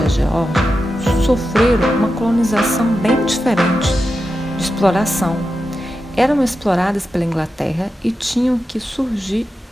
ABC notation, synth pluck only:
X:1
M:4/4
L:1/8
Q:1/4=119
K:C
V:1 name="Synth pluck"
[G,B,EB] z [G,B,EB] z [G,B,EB] z [G,B,EB] [A,CEc]- | [A,CEc] z [A,CEc] z [A,CEc] z [A,CEc] [G,CEc]- | [G,CEc]8- | [G,CEc]8 |]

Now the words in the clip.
e a Geórgia, sofreram uma colonização bem diferente de exploração. Eram exploradas pela Inglaterra e tinham que surgir,